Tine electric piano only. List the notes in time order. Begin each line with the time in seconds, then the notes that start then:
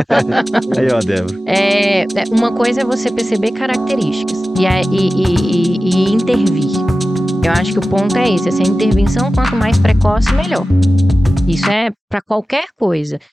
0.16 A3 C#4 F#4
1.53 A3 C#4
1.57 F#4
2.35 A3 C#4
2.39 F#4
3.72 A3 C#4 F#4
4.56 C#4 F#4
5.92 C#4 F#4
6.73 C#4 F#4
8.10 C#4 F#4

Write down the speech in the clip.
Aí, ó, Débora. É, é, uma coisa é você perceber características e, a- e, e, e- e intervir. Eu acho que o ponto é esse, essa intervenção, quanto mais precoce, melhor. Hum. Isso é para qualquer coisa.